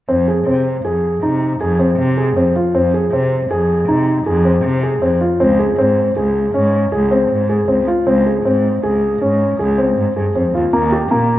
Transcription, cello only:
0, 0, Header, 1, 2, 480
1, 0, Start_track
1, 0, Key_signature, -4, "minor"
1, 0, Tempo, 380228
1, 107, Time_signature, 7, 2, 24, 8
1, 14372, End_track
2, 0, Start_track
2, 0, Title_t, "Cello"
2, 0, Program_c, 0, 42
2, 108, Note_on_c, 0, 41, 77
2, 477, Note_off_c, 0, 41, 0
2, 594, Note_on_c, 0, 48, 69
2, 960, Note_off_c, 0, 48, 0
2, 1073, Note_on_c, 0, 41, 67
2, 1440, Note_off_c, 0, 41, 0
2, 1553, Note_on_c, 0, 48, 68
2, 1920, Note_off_c, 0, 48, 0
2, 2026, Note_on_c, 0, 41, 82
2, 2396, Note_off_c, 0, 41, 0
2, 2508, Note_on_c, 0, 48, 74
2, 2877, Note_off_c, 0, 48, 0
2, 2984, Note_on_c, 0, 41, 75
2, 3170, Note_off_c, 0, 41, 0
2, 3473, Note_on_c, 0, 41, 82
2, 3839, Note_off_c, 0, 41, 0
2, 3953, Note_on_c, 0, 48, 74
2, 4320, Note_off_c, 0, 48, 0
2, 4427, Note_on_c, 0, 41, 73
2, 4796, Note_off_c, 0, 41, 0
2, 4901, Note_on_c, 0, 48, 70
2, 5272, Note_off_c, 0, 48, 0
2, 5379, Note_on_c, 0, 41, 88
2, 5751, Note_off_c, 0, 41, 0
2, 5865, Note_on_c, 0, 48, 73
2, 6234, Note_off_c, 0, 48, 0
2, 6341, Note_on_c, 0, 41, 74
2, 6527, Note_off_c, 0, 41, 0
2, 6828, Note_on_c, 0, 37, 87
2, 7196, Note_off_c, 0, 37, 0
2, 7305, Note_on_c, 0, 44, 72
2, 7674, Note_off_c, 0, 44, 0
2, 7780, Note_on_c, 0, 37, 73
2, 8151, Note_off_c, 0, 37, 0
2, 8263, Note_on_c, 0, 44, 75
2, 8633, Note_off_c, 0, 44, 0
2, 8742, Note_on_c, 0, 37, 77
2, 9112, Note_off_c, 0, 37, 0
2, 9228, Note_on_c, 0, 44, 68
2, 9596, Note_off_c, 0, 44, 0
2, 9705, Note_on_c, 0, 37, 78
2, 9890, Note_off_c, 0, 37, 0
2, 10189, Note_on_c, 0, 37, 79
2, 10557, Note_off_c, 0, 37, 0
2, 10669, Note_on_c, 0, 44, 69
2, 11037, Note_off_c, 0, 44, 0
2, 11155, Note_on_c, 0, 37, 70
2, 11521, Note_off_c, 0, 37, 0
2, 11633, Note_on_c, 0, 44, 72
2, 11999, Note_off_c, 0, 44, 0
2, 12103, Note_on_c, 0, 37, 82
2, 12474, Note_off_c, 0, 37, 0
2, 12596, Note_on_c, 0, 44, 72
2, 12777, Note_off_c, 0, 44, 0
2, 12826, Note_on_c, 0, 43, 63
2, 13042, Note_off_c, 0, 43, 0
2, 13069, Note_on_c, 0, 41, 66
2, 13284, Note_off_c, 0, 41, 0
2, 13310, Note_on_c, 0, 39, 65
2, 13524, Note_off_c, 0, 39, 0
2, 13548, Note_on_c, 0, 39, 77
2, 13916, Note_off_c, 0, 39, 0
2, 14031, Note_on_c, 0, 46, 74
2, 14372, Note_off_c, 0, 46, 0
2, 14372, End_track
0, 0, End_of_file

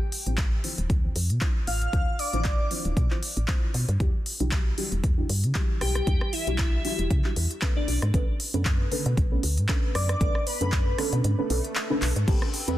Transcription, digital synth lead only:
0, 0, Header, 1, 2, 480
1, 0, Start_track
1, 0, Tempo, 517241
1, 1794, Time_signature, 4, 2, 24, 8
1, 11852, End_track
2, 0, Start_track
2, 0, Title_t, "Digital synth lead"
2, 0, Program_c, 0, 84
2, 1553, Note_on_c, 0, 77, 98
2, 2012, Note_off_c, 0, 77, 0
2, 2033, Note_on_c, 0, 74, 96
2, 2492, Note_off_c, 0, 74, 0
2, 5394, Note_on_c, 0, 67, 94
2, 5852, Note_off_c, 0, 67, 0
2, 5874, Note_on_c, 0, 64, 93
2, 6332, Note_off_c, 0, 64, 0
2, 6354, Note_on_c, 0, 64, 91
2, 6534, Note_off_c, 0, 64, 0
2, 7205, Note_on_c, 0, 62, 87
2, 7366, Note_off_c, 0, 62, 0
2, 9234, Note_on_c, 0, 74, 91
2, 9692, Note_off_c, 0, 74, 0
2, 9714, Note_on_c, 0, 71, 93
2, 10172, Note_off_c, 0, 71, 0
2, 11852, End_track
0, 0, End_of_file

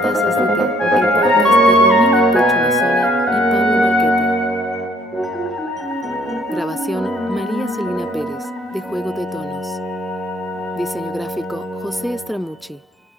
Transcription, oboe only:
0, 0, Header, 1, 2, 480
1, 0, Start_track
1, 0, Key_signature, 6, "major"
1, 0, Tempo, 442152
1, 1599, Time_signature, 4, 2, 24, 8
1, 3048, Tempo, 458716
1, 7848, Tempo, 483092
1, 13509, End_track
2, 0, Start_track
2, 0, Title_t, "Oboe"
2, 0, Program_c, 0, 68
2, 0, Note_on_c, 0, 77, 87
2, 150, Note_off_c, 0, 77, 0
2, 156, Note_on_c, 0, 77, 102
2, 633, Note_off_c, 0, 77, 0
2, 866, Note_on_c, 0, 80, 114
2, 1095, Note_off_c, 0, 80, 0
2, 1103, Note_on_c, 0, 77, 109
2, 1339, Note_on_c, 0, 82, 108
2, 1355, Note_off_c, 0, 77, 0
2, 1569, Note_off_c, 0, 82, 0
2, 1576, Note_on_c, 0, 85, 127
2, 2069, Note_on_c, 0, 82, 114
2, 2085, Note_off_c, 0, 85, 0
2, 2313, Note_on_c, 0, 78, 103
2, 2330, Note_off_c, 0, 82, 0
2, 2553, Note_off_c, 0, 78, 0
2, 2560, Note_on_c, 0, 80, 112
2, 3285, Note_on_c, 0, 77, 93
2, 3301, Note_off_c, 0, 80, 0
2, 3532, Note_on_c, 0, 78, 107
2, 3548, Note_off_c, 0, 77, 0
2, 5235, Note_off_c, 0, 78, 0
2, 5479, Note_on_c, 0, 78, 41
2, 5599, Note_on_c, 0, 82, 35
2, 5614, Note_off_c, 0, 78, 0
2, 5703, Note_on_c, 0, 78, 36
2, 5719, Note_off_c, 0, 82, 0
2, 5831, Note_on_c, 0, 82, 37
2, 5847, Note_off_c, 0, 78, 0
2, 5952, Note_on_c, 0, 78, 36
2, 5967, Note_off_c, 0, 82, 0
2, 6059, Note_on_c, 0, 82, 39
2, 6075, Note_off_c, 0, 78, 0
2, 6188, Note_on_c, 0, 78, 34
2, 6204, Note_off_c, 0, 82, 0
2, 6303, Note_on_c, 0, 82, 34
2, 6318, Note_off_c, 0, 78, 0
2, 6415, Note_off_c, 0, 82, 0
2, 6422, Note_on_c, 0, 78, 39
2, 6537, Note_on_c, 0, 82, 33
2, 6553, Note_off_c, 0, 78, 0
2, 6667, Note_on_c, 0, 78, 39
2, 6682, Note_off_c, 0, 82, 0
2, 6780, Note_on_c, 0, 82, 37
2, 6796, Note_off_c, 0, 78, 0
2, 6914, Note_on_c, 0, 78, 41
2, 6929, Note_off_c, 0, 82, 0
2, 7028, Note_on_c, 0, 82, 43
2, 7044, Note_off_c, 0, 78, 0
2, 7151, Note_on_c, 0, 78, 36
2, 7167, Note_off_c, 0, 82, 0
2, 7260, Note_on_c, 0, 82, 35
2, 7276, Note_off_c, 0, 78, 0
2, 7370, Note_off_c, 0, 82, 0
2, 7376, Note_on_c, 0, 78, 46
2, 7497, Note_on_c, 0, 83, 41
2, 7512, Note_off_c, 0, 78, 0
2, 7612, Note_on_c, 0, 78, 42
2, 7628, Note_off_c, 0, 83, 0
2, 7736, Note_on_c, 0, 83, 39
2, 7752, Note_off_c, 0, 78, 0
2, 7851, Note_on_c, 0, 78, 37
2, 7866, Note_off_c, 0, 83, 0
2, 7961, Note_on_c, 0, 83, 39
2, 7976, Note_off_c, 0, 78, 0
2, 8071, Note_on_c, 0, 78, 36
2, 8086, Note_off_c, 0, 83, 0
2, 8186, Note_on_c, 0, 83, 30
2, 8200, Note_off_c, 0, 78, 0
2, 8295, Note_off_c, 0, 83, 0
2, 8301, Note_on_c, 0, 78, 34
2, 8418, Note_on_c, 0, 83, 30
2, 8433, Note_off_c, 0, 78, 0
2, 8538, Note_on_c, 0, 78, 31
2, 8553, Note_off_c, 0, 83, 0
2, 8667, Note_on_c, 0, 83, 26
2, 8682, Note_off_c, 0, 78, 0
2, 8780, Note_on_c, 0, 78, 30
2, 8795, Note_off_c, 0, 83, 0
2, 8894, Note_on_c, 0, 83, 27
2, 8909, Note_off_c, 0, 78, 0
2, 9022, Note_on_c, 0, 78, 25
2, 9037, Note_off_c, 0, 83, 0
2, 9145, Note_on_c, 0, 83, 20
2, 9160, Note_off_c, 0, 78, 0
2, 9253, Note_off_c, 0, 83, 0
2, 9259, Note_on_c, 0, 78, 26
2, 12581, Note_off_c, 0, 78, 0
2, 13509, End_track
0, 0, End_of_file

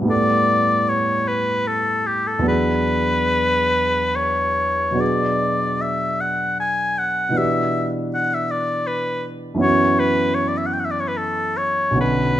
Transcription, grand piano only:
0, 0, Header, 1, 2, 480
1, 0, Start_track
1, 0, Tempo, 789474
1, 65, Time_signature, 3, 2, 24, 8
1, 1508, Tempo, 835655
1, 3428, Tempo, 776197
1, 4868, Tempo, 754717
1, 6788, Tempo, 847458
1, 7479, End_track
2, 0, Start_track
2, 0, Title_t, "Grand piano"
2, 0, Program_c, 0, 0
2, 0, Control_c, 0, 64, 127
2, 0, Note_on_c, 0, 43, 46
2, 0, Note_on_c, 0, 55, 38
2, 0, Note_on_c, 0, 59, 40
2, 0, Note_on_c, 0, 66, 39
2, 0, Note_on_c, 0, 71, 41
2, 10, Note_on_c, 0, 45, 47
2, 17, Note_off_c, 0, 55, 0
2, 17, Note_on_c, 0, 55, 42
2, 29, Note_off_c, 0, 59, 0
2, 29, Note_on_c, 0, 59, 42
2, 40, Note_on_c, 0, 64, 41
2, 50, Note_on_c, 0, 69, 42
2, 73, Control_c, 0, 64, 0
2, 77, Note_off_c, 0, 43, 0
2, 80, Note_off_c, 0, 71, 0
2, 81, Note_off_c, 0, 66, 0
2, 159, Control_c, 0, 64, 127
2, 1453, Note_on_c, 0, 40, 45
2, 1455, Note_off_c, 0, 45, 0
2, 1459, Note_off_c, 0, 55, 0
2, 1462, Note_on_c, 0, 54, 38
2, 1463, Note_off_c, 0, 59, 0
2, 1470, Note_off_c, 0, 64, 0
2, 1472, Note_on_c, 0, 59, 35
2, 1476, Note_off_c, 0, 69, 0
2, 1483, Note_on_c, 0, 62, 35
2, 1493, Note_on_c, 0, 68, 37
2, 1517, Control_c, 0, 64, 0
2, 1622, Control_c, 0, 64, 127
2, 2904, Note_off_c, 0, 54, 0
2, 2904, Note_on_c, 0, 47, 41
2, 2908, Note_off_c, 0, 40, 0
2, 2913, Note_on_c, 0, 54, 35
2, 2917, Note_off_c, 0, 59, 0
2, 2922, Note_off_c, 0, 62, 0
2, 2926, Note_on_c, 0, 59, 34
2, 2927, Note_off_c, 0, 68, 0
2, 2934, Note_on_c, 0, 62, 37
2, 2943, Note_on_c, 0, 68, 37
2, 2966, Control_c, 0, 64, 0
2, 3075, Control_c, 0, 64, 127
2, 4326, Note_off_c, 0, 47, 0
2, 4335, Note_on_c, 0, 47, 43
2, 4345, Note_off_c, 0, 54, 0
2, 4346, Note_off_c, 0, 59, 0
2, 4347, Note_on_c, 0, 52, 37
2, 4355, Note_on_c, 0, 59, 37
2, 4356, Note_off_c, 0, 62, 0
2, 4361, Note_off_c, 0, 68, 0
2, 4367, Note_on_c, 0, 62, 36
2, 4380, Note_on_c, 0, 67, 36
2, 4405, Control_c, 0, 64, 0
2, 4521, Control_c, 0, 64, 127
2, 5751, Note_off_c, 0, 52, 0
2, 5753, Note_on_c, 0, 42, 50
2, 5758, Note_off_c, 0, 47, 0
2, 5761, Note_on_c, 0, 52, 43
2, 5764, Note_off_c, 0, 59, 0
2, 5774, Note_off_c, 0, 62, 0
2, 5774, Note_on_c, 0, 59, 42
2, 5781, Note_off_c, 0, 67, 0
2, 5785, Note_on_c, 0, 61, 41
2, 5795, Note_on_c, 0, 66, 42
2, 5824, Control_c, 0, 64, 0
2, 5920, Control_c, 0, 64, 127
2, 7208, Note_on_c, 0, 35, 45
2, 7209, Note_off_c, 0, 42, 0
2, 7212, Note_off_c, 0, 52, 0
2, 7218, Note_off_c, 0, 59, 0
2, 7218, Note_on_c, 0, 50, 35
2, 7223, Note_off_c, 0, 61, 0
2, 7227, Note_off_c, 0, 66, 0
2, 7230, Note_on_c, 0, 59, 37
2, 7240, Note_on_c, 0, 61, 37
2, 7248, Note_on_c, 0, 66, 37
2, 7270, Control_c, 0, 64, 0
2, 7363, Control_c, 0, 64, 127
2, 7479, Note_off_c, 0, 35, 0
2, 7479, Note_off_c, 0, 50, 0
2, 7479, Note_off_c, 0, 59, 0
2, 7479, Note_off_c, 0, 61, 0
2, 7479, Note_off_c, 0, 66, 0
2, 7479, End_track
0, 0, End_of_file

